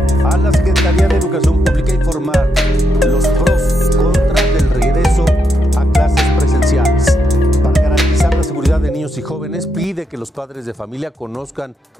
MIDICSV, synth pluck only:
0, 0, Header, 1, 2, 480
1, 0, Start_track
1, 0, Key_signature, -4, "minor"
1, 0, Tempo, 451128
1, 1770, Time_signature, 4, 2, 24, 8
1, 10470, End_track
2, 0, Start_track
2, 0, Title_t, "Synth pluck"
2, 0, Program_c, 0, 84
2, 0, Note_on_c, 0, 73, 108
2, 525, Note_off_c, 0, 73, 0
2, 576, Note_on_c, 0, 75, 76
2, 1025, Note_off_c, 0, 75, 0
2, 1048, Note_on_c, 0, 77, 71
2, 1277, Note_off_c, 0, 77, 0
2, 1772, Note_on_c, 0, 72, 104
2, 2449, Note_off_c, 0, 72, 0
2, 2488, Note_on_c, 0, 73, 87
2, 2717, Note_off_c, 0, 73, 0
2, 2730, Note_on_c, 0, 75, 82
2, 3181, Note_off_c, 0, 75, 0
2, 3210, Note_on_c, 0, 72, 100
2, 3438, Note_off_c, 0, 72, 0
2, 3449, Note_on_c, 0, 75, 88
2, 3678, Note_off_c, 0, 75, 0
2, 3688, Note_on_c, 0, 72, 114
2, 4366, Note_off_c, 0, 72, 0
2, 4410, Note_on_c, 0, 73, 78
2, 4638, Note_off_c, 0, 73, 0
2, 4652, Note_on_c, 0, 75, 85
2, 5102, Note_off_c, 0, 75, 0
2, 5126, Note_on_c, 0, 77, 79
2, 5356, Note_off_c, 0, 77, 0
2, 5370, Note_on_c, 0, 79, 89
2, 5598, Note_off_c, 0, 79, 0
2, 5613, Note_on_c, 0, 75, 100
2, 6289, Note_off_c, 0, 75, 0
2, 6333, Note_on_c, 0, 77, 80
2, 6559, Note_off_c, 0, 77, 0
2, 6565, Note_on_c, 0, 79, 88
2, 7018, Note_off_c, 0, 79, 0
2, 7044, Note_on_c, 0, 75, 83
2, 7275, Note_off_c, 0, 75, 0
2, 7290, Note_on_c, 0, 77, 77
2, 7518, Note_off_c, 0, 77, 0
2, 7525, Note_on_c, 0, 73, 106
2, 8205, Note_off_c, 0, 73, 0
2, 8256, Note_on_c, 0, 75, 77
2, 8704, Note_off_c, 0, 75, 0
2, 8727, Note_on_c, 0, 77, 73
2, 8957, Note_off_c, 0, 77, 0
2, 9450, Note_on_c, 0, 72, 98
2, 10128, Note_off_c, 0, 72, 0
2, 10165, Note_on_c, 0, 73, 82
2, 10396, Note_off_c, 0, 73, 0
2, 10406, Note_on_c, 0, 75, 79
2, 10470, Note_off_c, 0, 75, 0
2, 10470, End_track
0, 0, End_of_file